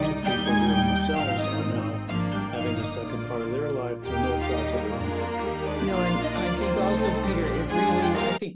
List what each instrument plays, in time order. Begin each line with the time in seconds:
Already playing: double bass section C2, viola section G3 D#4
0.01 cello section D#3, violin section D#5 D#6
0.24 double bass section D#2, cello section G3, viola section G3, violin section G5 G6
0.46 cello section G#3, violin section G#5 G#6
0.67 cello section G3, violin section G5 G6
1.15 double bass section G#1, cello section F3, viola section C4 D#4, violin section F5 F6
1.37 cello section D#3, violin section D#5 D#6
2.08 double bass section G#1, cello section F3, viola section A#3 D4, violin section F5 F6
2.31 cello section G3, violin section G5 G6
2.55 double bass section G1, cello section F3, viola section A#3 D#4, violin section F5 F6
2.78 cello section D#3, violin section D#5 D#6
3.04 double bass section A#1, cello section D3, viola section A#3 F4, violin section D5 D6
4.03 double bass section D#2, viola section A#3 D#4, violin section G4 G5, cello section G4
4.39 violin section F4 F5
4.50 viola section G3, violin section D#4 D#5
4.72 violin section A#3 A#4
4.97 double bass section F2, viola section G#3 D4, cello section F4
5.20 viola section A#3
5.43 double bass section D#2, viola section G3 D#4, cello section G4
5.65 viola section G#3, violin section D4 D5
5.88 double bass section A#1, viola section A#3 D4, violin section F4 F5, cello section F4
6.23 violin section D#4 D#5
6.33 double bass section D2, viola section A#3 F4, violin section D4 D5
6.57 violin section C4 C5
6.78 double bass section C2, viola section A3 D#4, cello section A4
7.24 double bass section A#1, viola section G3 D4, cello section G4
7.46 viola section F3
7.68 double bass section F2, viola section G#3 D4, cello section F4, violin section G#4 G#5
8.02 violin section G4 G5
8.14 double bass section D#2, viola section G3 D#4, violin section F4 F5, cello section A#4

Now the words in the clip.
to people who themselves are now having the second part of their life through no fault of their own. You know, and I think also, Peter, it really, I think,